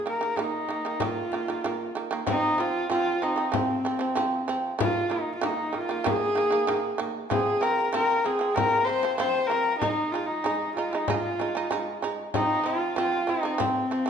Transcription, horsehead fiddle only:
0.08 A#4
0.41 D#4
1.05 F4
2.29 D#4
2.60 F4
2.92 F4
3.23 D#4
3.55 C4
4.79 F4
5.11 D#4
5.35 F4
5.43 D#4
5.78 F4
6.09 G#4
7.30 G#4
7.62 A#4
7.94 A#4
8.25 G#4
8.55 A#4
8.85 C5
9.17 C5
9.48 A#4
9.79 D#4
10.12 F4
10.26 D#4
10.75 F4
10.91 D#4
11.08 F4
12.35 D#4
12.66 F4
12.98 F4
13.30 D#4
13.61 C4

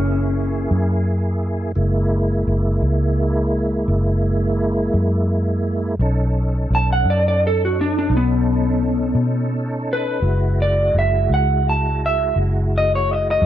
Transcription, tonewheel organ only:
Already playing: A#3 E4 G#4
1.75 G#3 A#3 E4
6.01 C#4 D#4 A4
10.21 G#3 E4 F#4

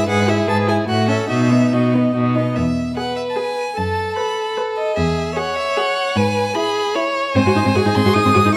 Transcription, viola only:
0.09 G#4
0.29 E4
0.48 G#4
0.68 E4
0.88 A3
1.09 C#4
1.29 D#4
1.52 B3
1.73 D#4
1.95 B3
2.15 D#4
2.37 B3
2.97 G#4
3.37 G#4
4.17 B4
4.58 B4
5.37 G#4
5.77 G#4
6.55 E4
6.96 E4
7.35 C4
7.46 F#4
7.55 D#4
7.65 C4
7.75 F#4
7.86 D#4
7.96 C4
8.06 F#4
8.15 D#4
8.25 C4
8.34 F#4
8.45 D#4

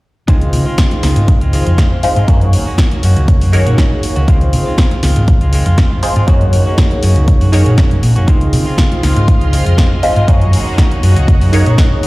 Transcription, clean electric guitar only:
0.28 D#3 G#3 C4 F4
0.66 G#3 C4 F4
0.78 D#3 G#3 C4 F4
1.03 D#3 G#3 C4 F4
1.41 G#3 C4 F4
1.53 D#3 G#3 C4 F4
1.66 G#3 C4 F4
1.78 D#3 G#3 C4 F4
1.91 G#3 C4 F4
2.16 G#3 C4 F4
2.28 D#3 A#3 C#4 F#4
2.66 A#3 C#4 F#4
2.78 D#3 A#3 C#4 F#4
2.91 A#3 C#4 F#4
3.03 D#3 A#3 C#4 F#4
3.41 A#3 C#4 F#4
3.53 D#3 A#3 C#4 F#4
3.66 A#3 C#4 F#4
3.78 D#3 A#3 C#4 F#4
3.91 A#3 C#4 F#4
4.16 A#3 C#4 F#4
4.28 D#3 G#3 C4 F4
4.66 G#3 C4 F4
4.78 D#3 G#3 C4 F4
4.91 G#3 C4 F4
5.03 D#3 G#3 C4 F4
5.41 G#3 C4 F4
5.53 D#3 G#3 C4 F4
5.66 G#3 C4 F4
5.78 D#3 C4 F4
5.91 G#3 C4 F4
6.16 G#3 C4 F4
6.28 D#3 A#3 C#4 F#4
6.66 A#3 C#4 F#4
6.78 D#3 A#3 F#4
7.03 D#3 A#3 C#4 F#4
7.41 A#3 C#4 F#4
7.52 D#3 A#3 C#4 F#4
7.78 D#3 A#3 C#4 F#4
7.91 A#3 C#4 F#4
8.16 A#3 C#4 F#4
8.28 D#3 G#3 C4 F4
8.66 G#3 C4 F4
8.78 D#3 G#3 C4 F4
9.02 D#3 G#3 C4 F4
9.41 G#3 C4 F4
9.52 D#3 G#3 C4 F4
9.66 G#3 C4 F4
9.78 D#3 G#3 C4 F4
9.90 G#3 C4 F4
10.16 G#3 C4 F4
10.28 D#3 A#3 C#4 F#4
10.66 A#3 C#4 F#4
10.78 D#3 A#3 C#4 F#4
11.02 D#3 A#3 C#4 F#4
11.41 A#3 C#4 F#4
11.52 D#3 A#3 C#4 F#4
11.65 A#3 C#4 F#4
11.78 D#3 A#3 C#4 F#4
11.91 A#3 C#4 F#4

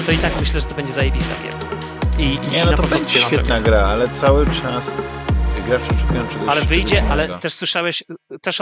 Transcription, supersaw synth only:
0.39 D#2 D#3 F#4 A#4
2.02 B2 F#3 D#4 B4
3.65 C#2 C#3 F4 G#4
5.28 D2 D3 A#4
6.92 D#3 D#4 F#4 A#4

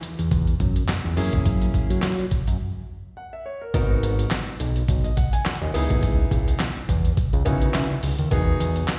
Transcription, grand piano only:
1.16 A#3 C#4 E4 G#4
3.17 F#5
3.33 E5
3.46 C#5
3.61 A#4
3.74 B3 D#4 F#4 A#4
5.04 D#5
5.17 F#5
5.33 G#5
5.46 F#5
5.62 D#5
5.74 B3 D#4 E4 G#4
7.45 B3 D#4 E4 F#4 G#5
7.74 E5
8.31 B3 D#4 F#4 G#4

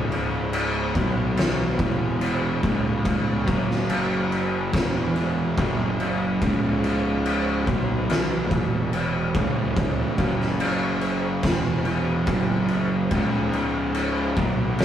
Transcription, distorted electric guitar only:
Already playing: C#2 G#2 C#3
0.94 B2 F#3 B3
1.78 E2 B2 E3
2.63 C#2 G#2 C#3
3.46 F#2 C#3 F#3
4.73 E2 B2 E3
5.59 F#2 C#3 F#3
6.42 C#2 G#2 C#3
7.67 B2 F#3 B3
8.52 E2 B2 E3
9.35 C#2 G#2 C#3
10.18 F#2 C#3 F#3
11.43 E2 B2 E3
12.26 F#2 C#3 F#3
13.11 C#2 G#2 C#3
14.37 B2 F#3 B3

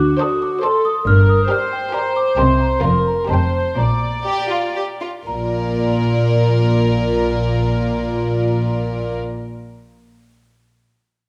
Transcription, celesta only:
0.00 D6
0.20 D#6
0.42 D6
0.63 C6
0.85 D#6
1.07 F6
1.29 D#6
1.51 F6
1.73 G5
1.94 A#5
2.16 D6
2.38 C6
2.61 A#5
2.83 C6
3.06 A#5
3.29 A5
3.77 A#5
5.27 A#5

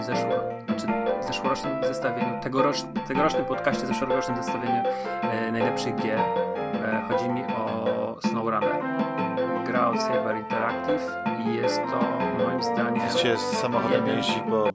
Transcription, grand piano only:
Already playing: C4 D4 G#4
0.12 G#3 C4 D4 F4 A#4 D5 F5
0.69 E4 E5
0.88 F4 A#4 D5 F5
1.06 A3 B3 D4 F4 G4 B4 D5
1.64 E4 E5
2.02 F4 B4 D5 F5
2.58 F3 C4 E4
3.15 F3 C4 E4 G4 G5
3.53 F4 C5 D5 F5
4.10 A4 C5 F5 A5
4.28 F3 A3 C4
4.66 G4 G5
5.05 F4 A4 C5 F5
5.60 D3 G#3 C4 G#4 D5 F5 G#5
6.18 A#4 D5 F5 A#5
6.55 D3 G#3 C4 G#4 D5 F5 G#5
7.11 F3 A3 B3 B4 F5 G5 B5
8.80 C4 C5 C6
9.18 A3 A4 A5
9.55 C4 C5 C6
9.94 A3 A4 A5
10.12 F3 F4 F5
10.32 A3 A4 A5
10.70 C4 C5 C6
11.07 F4 F5 F6
11.45 G#3 G#4 G#5
11.83 A#3 A#4 A#5
12.20 G#3 G#4 G#5
12.58 A#3 A#4 A#5
12.96 B3 B4 B5
13.15 F3 F4 F5
13.34 B3 B4 B5
13.72 D4 D5 D6
14.10 F4 F5 F6
14.47 A3 A4 A5

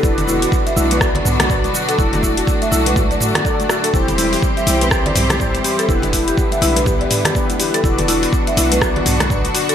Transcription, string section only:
Already playing: D3
0.03 B2 F#3 D4 F#4
1.99 A2 D3
3.94 E3 G3 C4 E4 G4
5.89 D3 B3
7.84 B2 D3 F#3 D4 F#4

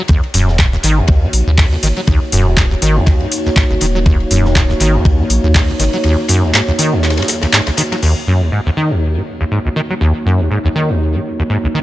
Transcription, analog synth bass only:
0.34 D#1
0.84 G#1
1.08 D#2
1.33 A#1
1.47 D#2
1.83 G#1
2.32 D#1
2.82 G#1
3.71 G#1
3.81 D#1
4.31 D#1
4.80 G#1
5.05 D#2
5.30 A#1
5.44 D#2
5.80 G#1

